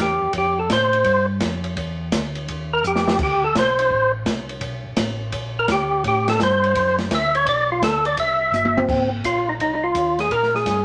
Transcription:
0.00 tonewheel organ E2 G4
0.22 tonewheel organ E2
0.33 tonewheel organ F2, kick, ride
0.38 tonewheel organ G4
0.59 tonewheel organ A4
0.69 tonewheel organ A2 C5, kick, snare, hi-hat pedal, ride
0.93 ride
1.04 tonewheel organ G2, kick, ride
1.40 tonewheel organ F2, kick, snare, hi-hat pedal, ride
1.64 ride
1.77 tonewheel organ E2, kick, ride
2.12 tonewheel organ D2, kick, snare, hi-hat pedal, ride
2.35 ride
2.48 tonewheel organ D#2, kick, ride
2.73 tonewheel organ A#4
2.84 tonewheel organ F2 G4, hi-hat pedal
2.96 snare
3.08 snare
3.19 tonewheel organ D2, kick, crash
3.23 tonewheel organ G4
3.44 tonewheel organ A4
3.55 tonewheel organ B1 C5, kick, snare, hi-hat pedal, ride
3.79 ride
3.90 tonewheel organ A1, kick
4.26 tonewheel organ C2, kick, snare, hi-hat pedal, ride
4.49 ride
4.61 tonewheel organ B1, kick, ride
4.86 tonewheel organ B1
4.97 tonewheel organ A1, kick, snare, hi-hat pedal, ride
5.32 tonewheel organ A#1, kick, ride
5.59 tonewheel organ A#4
5.68 tonewheel organ D2 G4, kick, snare, hi-hat pedal, ride
6.04 tonewheel organ A2 G4, kick, ride
6.28 tonewheel organ A4, snare, ride
6.40 tonewheel organ G2 C5, kick, snare, hi-hat pedal
6.64 ride
6.75 tonewheel organ F#2, kick, ride
6.98 snare, ride
7.11 tonewheel organ D2 E5, kick, snare, hi-hat pedal, ride
7.35 tonewheel organ C#5, ride
7.46 tonewheel organ B1 D5, kick, ride
7.72 tonewheel organ F4
7.82 tonewheel organ D2 A4, kick, snare, hi-hat pedal, ride
8.05 tonewheel organ D5, ride
8.17 tonewheel organ C2 E5, kick, ride
8.52 tonewheel organ G1, hi-hat pedal, high tom
8.65 high tom
8.77 tonewheel organ C4, high tom
8.89 tonewheel organ G#1, kick, crash
9.24 tonewheel organ A#1 F4, kick, hi-hat pedal, ride
9.49 tonewheel organ D#4
9.60 tonewheel organ C2 D#4, kick, ride
9.75 tonewheel organ D#4
9.83 tonewheel organ F4
9.95 tonewheel organ D#2, kick, hi-hat pedal, ride
10.19 tonewheel organ G#4, snare, ride
10.30 tonewheel organ A#2 A#4, kick, ride
10.43 snare
10.55 tonewheel organ G#4, snare
10.66 tonewheel organ G2, kick, snare, hi-hat pedal, ride

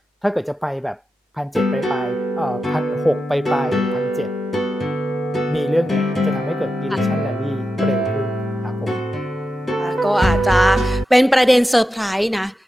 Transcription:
1.55 nylon-string guitar G3 B3 F#4 A4
1.82 nylon-string guitar B3 F#4 A4
2.63 nylon-string guitar D3 B3 F#4 A4
3.45 nylon-string guitar B3 F#4 A4
3.71 nylon-string guitar G3 B3 F#4 A4
4.53 nylon-string guitar B3 F#4 A4
4.80 nylon-string guitar D3
5.34 nylon-string guitar B3 F#4 A4
5.89 nylon-string guitar D3 G3 C4 E4
6.15 nylon-string guitar G3 C4 E4
6.96 nylon-string guitar A2 G3 C4 E4
7.78 nylon-string guitar G3 C4 E4
8.05 nylon-string guitar A2
8.86 nylon-string guitar C4 F#4 A4
9.13 nylon-string guitar D3
9.67 nylon-string guitar C4 F#4 A4
9.71 flugelhorn A4
9.98 flugelhorn B4
10.04 flugelhorn A4
10.13 flugelhorn B4
10.21 upright bass G1, nylon-string guitar G3 B3 F#4 A4, kick, snare
10.49 upright bass G1, flugelhorn B4, snare
10.76 nylon-string guitar B3 F#4 A4, cross-stick, snare

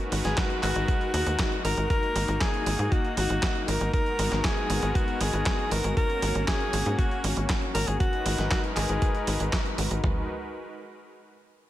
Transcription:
Already playing: analog synth pad G#3 D#4 F#4 A#4 B4
0.12 analog synth bass G#1, open hi-hat
0.25 analog synth bass G#1, alto saxophone G#4, snare, closed hi-hat
0.37 alto saxophone F#4, kick, snare, clap, closed hi-hat
0.50 closed hi-hat
0.63 analog synth bass G#1, alto saxophone F#4, clap, open hi-hat
0.76 analog synth bass G#1, closed hi-hat
0.88 kick, closed hi-hat
1.01 closed hi-hat
1.14 analog synth bass D#2, alto saxophone F#4, open hi-hat
1.27 analog synth bass D#2, closed hi-hat
1.39 kick, snare, clap, closed hi-hat
1.52 closed hi-hat
1.65 analog synth bass G#1, alto saxophone A#4, open hi-hat
1.77 analog synth bass G#1, closed hi-hat
1.90 analog synth pad A#3, alto saxophone A#4, kick, closed hi-hat
2.03 closed hi-hat
2.16 analog synth bass G#1, open hi-hat
2.28 analog synth bass G#1, closed hi-hat
2.41 alto saxophone G#4, kick, snare, clap, closed hi-hat
2.54 closed hi-hat
2.66 analog synth bass G#1, open hi-hat
2.79 analog synth bass G#2, closed hi-hat
2.92 alto saxophone F#4, kick, closed hi-hat
3.05 closed hi-hat
3.17 analog synth bass G#1, alto saxophone F#4, open hi-hat
3.30 analog synth bass G#1, closed hi-hat
3.43 kick, snare, clap, closed hi-hat
3.56 closed hi-hat
3.68 analog synth bass G#1, alto saxophone A#4, open hi-hat
3.81 analog synth bass G#1, closed hi-hat
3.94 analog synth pad G#3 B3 F#4 A#4, alto saxophone A#4, kick, closed hi-hat
4.06 closed hi-hat
4.19 analog synth bass G#1, open hi-hat
4.32 analog synth bass G#1, snare, closed hi-hat
4.44 alto saxophone G#4, kick, snare, clap, closed hi-hat
4.57 closed hi-hat
4.70 analog synth bass G#1, open hi-hat
4.83 analog synth bass G#1, closed hi-hat
4.95 alto saxophone F#4, kick, closed hi-hat
5.08 closed hi-hat
5.21 analog synth bass G#1, alto saxophone G#4, open hi-hat
5.33 analog synth bass G#1, closed hi-hat
5.46 kick, snare, clap, closed hi-hat
5.59 closed hi-hat
5.71 analog synth bass G#1, alto saxophone A#4, open hi-hat
5.84 analog synth bass G#1, closed hi-hat
5.97 analog synth pad A#3 C#4, alto saxophone A#4, kick, closed hi-hat
6.10 closed hi-hat
6.22 analog synth bass G#1, open hi-hat
6.35 analog synth bass G#1, closed hi-hat
6.48 alto saxophone G#4, kick, snare, clap, closed hi-hat
6.60 closed hi-hat
6.73 analog synth bass G#1, open hi-hat
6.86 analog synth bass G#2, closed hi-hat
6.99 alto saxophone F#4, kick, closed hi-hat
7.11 closed hi-hat
7.24 analog synth bass G#1, open hi-hat
7.37 analog synth bass G#1, closed hi-hat
7.49 kick, snare, clap, closed hi-hat
7.62 closed hi-hat
7.75 analog synth bass G#1, alto saxophone A#4, open hi-hat
7.87 analog synth bass G#1, alto saxophone G#4, closed hi-hat
8.00 analog synth pad G#3 D#4 A#4 B4, alto saxophone F#4, kick, closed hi-hat
8.13 closed hi-hat
8.26 analog synth bass G#1, open hi-hat
8.38 analog synth bass G#1, snare, closed hi-hat
8.51 alto saxophone F#4, kick, snare, clap, closed hi-hat
8.64 closed hi-hat
8.76 analog synth bass G#1, alto saxophone G#4, clap, open hi-hat
8.89 analog synth bass G#1, closed hi-hat
9.02 kick, closed hi-hat
9.15 closed hi-hat
9.27 analog synth bass G#1, open hi-hat
9.40 analog synth bass G#1, closed hi-hat
9.53 kick, snare, clap, closed hi-hat
9.66 closed hi-hat
9.78 analog synth bass G#1, open hi-hat
9.91 analog synth bass G#1, closed hi-hat
10.03 analog synth bass G#1, analog synth pad G#3 D#4 F#4 A#4 B4, kick, floor tom

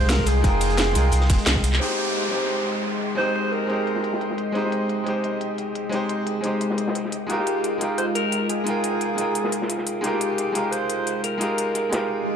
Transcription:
Already playing: grand piano G#3 D#4 F4 G4 A#4, analog synth pad G#3 D#5 G5 C6, alto saxophone C5
0.02 sub bass C2
0.09 alto saxophone A#4, snare, closed hi-hat
0.19 kick
0.26 alto saxophone G#4, closed hi-hat, ride
0.41 sub bass F1, grand piano G#3 D#4 F4, kick, closed hi-hat
0.46 grand piano A#4 G5
0.61 closed hi-hat, ride
0.70 closed hi-hat
0.78 snare, closed hi-hat
0.92 sub bass C2, grand piano G#3 D#4 F4, closed hi-hat, ride
0.97 grand piano A#4 G5
1.12 sub bass C2, closed hi-hat
1.21 snare
1.30 sub bass D#1, kick, snare, closed hi-hat, ride
1.39 closed hi-hat
1.46 sub bass C2, snare, clap, closed hi-hat
1.56 kick
1.64 closed hi-hat, ride
1.73 snare, clap
1.78 grand piano G#3 C4 D#4, analog synth pad G#3 D#5 G5 C6, alto saxophone G4, closed hi-hat, crash, downlifter
1.82 grand piano G4 C5
1.90 snare
1.98 closed hi-hat
2.07 closed hi-hat
2.15 closed hi-hat
2.29 grand piano G#3 C4 D#4, closed hi-hat
2.34 grand piano G4 C5
2.49 closed hi-hat
2.67 closed hi-hat
2.84 closed hi-hat
3.01 closed hi-hat
3.15 grand piano G#3 C4 D#4, alto saxophone C5, closed hi-hat
3.20 grand piano G4 C5
3.35 closed hi-hat
3.52 alto saxophone A#4, closed hi-hat
3.67 grand piano G#3 C4 D#4, closed hi-hat
3.72 grand piano G4 C5
3.87 closed hi-hat
3.96 snare
4.04 closed hi-hat
4.13 snare
4.21 closed hi-hat
4.30 snare
4.38 closed hi-hat, open hi-hat
4.52 grand piano G#3 C4 D#4, closed hi-hat
4.57 grand piano G4 C5
4.64 snare
4.72 closed hi-hat
4.82 closed hi-hat
4.89 closed hi-hat
5.04 grand piano G#3 C4 D#4, closed hi-hat
5.08 grand piano G4 C5
5.23 closed hi-hat
5.41 closed hi-hat
5.58 closed hi-hat
5.75 closed hi-hat
5.89 grand piano G#3 C4 D#4, closed hi-hat
5.94 grand piano G4 C5
6.09 closed hi-hat
6.18 closed hi-hat
6.26 closed hi-hat
6.41 grand piano G#3 C4 D#4, closed hi-hat
6.45 grand piano G4 C5
6.60 closed hi-hat
6.70 snare
6.78 closed hi-hat
6.88 snare
6.95 closed hi-hat
7.05 snare
7.12 analog synth pad F4 A#4, closed hi-hat, open hi-hat
7.27 grand piano G#3 D#4 F4, alto saxophone G4, closed hi-hat
7.31 grand piano G4 A#4
7.39 snare
7.47 closed hi-hat
7.56 closed hi-hat
7.64 closed hi-hat
7.78 grand piano G#3 D#4 F4, closed hi-hat
7.83 grand piano G4 A#4
7.98 alto saxophone C5, closed hi-hat
8.15 alto saxophone A#4, closed hi-hat
8.32 closed hi-hat
8.49 alto saxophone G#4, closed hi-hat
8.64 grand piano G#3 D#4 F4, closed hi-hat
8.68 grand piano A#4 G5
8.84 closed hi-hat
8.94 closed hi-hat
9.01 closed hi-hat
9.15 grand piano G#3 D#4 F4, closed hi-hat
9.20 grand piano A#4 G5
9.35 closed hi-hat
9.44 snare
9.52 closed hi-hat
9.62 snare
9.69 closed hi-hat
9.78 snare
9.87 closed hi-hat, open hi-hat
10.01 grand piano G#3 D#4 F4, alto saxophone G4, closed hi-hat
10.05 grand piano G4 A#4
10.13 snare
10.21 closed hi-hat
10.31 closed hi-hat
10.38 closed hi-hat
10.52 grand piano G#3 D#4 F4, closed hi-hat
10.57 grand piano G4 A#4
10.72 alto saxophone C5, closed hi-hat
10.90 closed hi-hat
11.07 closed hi-hat
11.24 alto saxophone A#4, closed hi-hat
11.38 grand piano G#3 D#4 F4, closed hi-hat
11.42 grand piano G4 A#4
11.58 closed hi-hat
11.75 closed hi-hat
11.89 grand piano G#3 D#4 F4, snare, closed hi-hat
11.94 grand piano G4 A#4
12.10 swell

